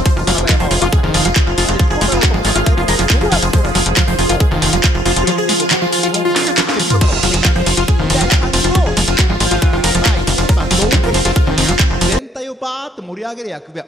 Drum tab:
CC |----------------|----------------|----------------|----------------|
RD |----------------|----------------|----------------|----------------|
HH |x-oxx-oxx-oxx-ox|x-oxx-oxx-oxx-ox|x-oxx-oxx-oxx-ox|x-oxx-oxx-oxx-ox|
CP |----x-------x---|----x-------x---|----x-------x---|----x-------x---|
SD |----------------|----------------|----------------|----------o-oo--|
T2 |----------------|----------------|----------------|---------------o|
BD |o---o---o---o---|o---o---o---o---|o---o---o---o---|----------------|

CC |x---------------|----------------|----------------|
RD |--x---x---x---x-|--x---x---x---x-|--x---x---x---x-|
HH |x-oxx-oxx-oxx-ox|x-oxx-oxx-oxx-ox|x-oxx-oxx-oxx-ox|
CP |----x-------x---|----x-------x---|----x-------x---|
SD |----------------|----------------|----------------|
T2 |----------------|----------------|----------------|
BD |o---o---o---o---|o---o---o---o---|o---o---o---o---|